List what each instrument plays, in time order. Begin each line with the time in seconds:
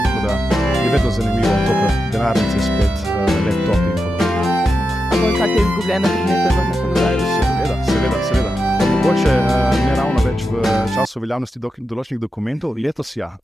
0.05 upright bass C2, steel-string acoustic guitar C3, fiddle G5, kick, closed hi-hat
0.28 fiddle E5, closed hi-hat
0.50 steel-string acoustic guitar E3 G3 C4 E4, pedal steel guitar A4 C5, fiddle D5, snare, closed hi-hat
0.74 pedal steel guitar G4, fiddle F5, closed hi-hat
0.97 upright bass G1, steel-string acoustic guitar G2, fiddle E5, kick, closed hi-hat
1.20 fiddle F5, closed hi-hat
1.43 steel-string acoustic guitar E3 G3 C4 E4, fiddle G5, snare, closed hi-hat
1.66 fiddle G#5, closed hi-hat
1.89 upright bass C2, steel-string acoustic guitar C3, fiddle G5, kick, closed hi-hat
2.12 fiddle F5, closed hi-hat
2.35 upright bass C2, steel-string acoustic guitar E3 G3 C4 E4, fiddle E5, snare, closed hi-hat
2.58 fiddle E5, closed hi-hat
2.81 upright bass D2, steel-string acoustic guitar G2, kick, closed hi-hat
3.04 fiddle G4, closed hi-hat
3.27 upright bass E2, steel-string acoustic guitar E3 G3 C4 E4, fiddle A4, snare, closed hi-hat
3.51 fiddle B4, closed hi-hat
3.73 steel-string acoustic guitar F2, upright bass F2, fiddle C5, kick, closed hi-hat
3.97 fiddle D5, closed hi-hat
4.19 steel-string acoustic guitar F3 A3 C4 F4, pedal steel guitar G4 C5, fiddle F5, snare, closed hi-hat
4.42 steel-string acoustic guitar C4 F4, pedal steel guitar A4, fiddle G5, closed hi-hat
4.66 upright bass C2, steel-string acoustic guitar C3, fiddle A5, kick, closed hi-hat
4.89 closed hi-hat
5.11 steel-string acoustic guitar F3 A3 C4 F4, fiddle D6, snare, closed hi-hat
5.35 fiddle B5, closed hi-hat
5.57 steel-string acoustic guitar F2, upright bass F2, fiddle C6, kick, closed hi-hat
5.81 fiddle B5, closed hi-hat
6.04 steel-string acoustic guitar F3 A3 C4 F4, fiddle A5, snare, closed hi-hat
6.26 steel-string acoustic guitar C4 F4, fiddle G5, closed hi-hat
6.50 upright bass C2, steel-string acoustic guitar C3, fiddle A5, kick, closed hi-hat
6.73 fiddle C5, closed hi-hat
6.95 steel-string acoustic guitar F3 A3 C4 F4, fiddle F5, snare, closed hi-hat
7.19 fiddle A5, closed hi-hat
7.42 upright bass C2, steel-string acoustic guitar C3, string section C3 G3 E4, fiddle G5, kick, closed hi-hat
7.65 fiddle F5, closed hi-hat
7.87 steel-string acoustic guitar E3 G3 C4 E4, pedal steel guitar G4 C5, fiddle E5, snare, closed hi-hat
8.10 steel-string acoustic guitar C4 E4, fiddle D5, closed hi-hat
8.34 upright bass G1, steel-string acoustic guitar G2, fiddle E5, kick, closed hi-hat
8.57 fiddle G5, closed hi-hat
8.80 steel-string acoustic guitar E3 G3 C4 E4, fiddle A5, snare, closed hi-hat
9.03 fiddle G5, closed hi-hat
9.26 upright bass C2, steel-string acoustic guitar C3, string section A3, kick, closed hi-hat
9.49 closed hi-hat
9.71 steel-string acoustic guitar E3 G3 C4 E4, snare, closed hi-hat
9.95 closed hi-hat
10.18 upright bass G1, steel-string acoustic guitar A2, kick, closed hi-hat
10.41 closed hi-hat
10.63 steel-string acoustic guitar G2, fiddle G5, snare, closed hi-hat
10.86 fiddle A5, closed hi-hat